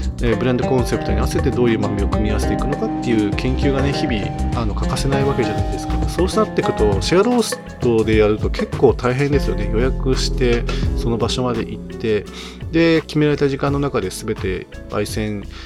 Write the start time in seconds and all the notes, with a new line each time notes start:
Already playing: C3 G3 C4
0.03 shaker
0.18 G1, open hi-hat, shaker
0.32 F3, cross-stick, open hi-hat, shaker
0.62 G3, low conga, shaker
0.78 F4, kick, open hi-hat, shaker
0.91 D#3 D#4, open hi-hat, shaker
1.09 C2
1.23 kick, shaker
1.39 D#2, cross-stick, open hi-hat, shaker
1.52 open hi-hat, low conga, shaker
1.83 F3, shaker
1.99 C2, open hi-hat, shaker
2.12 C2 G3, kick, open hi-hat, shaker
2.29 F4, shaker
2.42 D#3, low conga, shaker
2.59 G1, open hi-hat, shaker
2.73 cross-stick, open hi-hat, shaker
3.03 shaker
3.19 open hi-hat, shaker
3.32 F3, kick, open hi-hat, low conga, shaker
3.49 C2
3.63 G3, kick, shaker
3.79 D#2 F4, cross-stick, open hi-hat, shaker
3.92 D#3, open hi-hat, shaker
4.09 kick
4.22 low conga, shaker
4.39 C2, open hi-hat, shaker
4.52 A#1 A#2, kick, open hi-hat, shaker
4.69 shaker
4.83 F3, shaker
4.99 F1, open hi-hat, shaker
5.12 F3 G#3, cross-stick, open hi-hat, low conga, shaker
5.29 F4
5.43 D#3, shaker
5.58 kick, open hi-hat, shaker
5.72 open hi-hat, shaker
5.89 A#1
6.02 kick, low conga, shaker
6.19 C#2, cross-stick, open hi-hat, shaker
6.32 F3, open hi-hat, shaker
6.63 G#3, shaker
6.79 A#1 F4, open hi-hat, shaker
6.92 kick, open hi-hat, low conga, shaker
7.09 shaker
7.23 shaker
7.38 open hi-hat, shaker
7.52 cross-stick, open hi-hat, shaker
7.69 shaker
7.82 low conga, shaker
7.98 open hi-hat, shaker
8.12 kick, open hi-hat, shaker
8.43 kick, shaker
8.59 cross-stick, open hi-hat, shaker
8.72 open hi-hat, low conga, shaker
8.89 kick
9.03 shaker
9.19 open hi-hat, shaker
9.33 F1 F3, kick
9.43 C4
9.52 G4
9.60 G#4
10.53 snare
10.69 snare
10.83 kick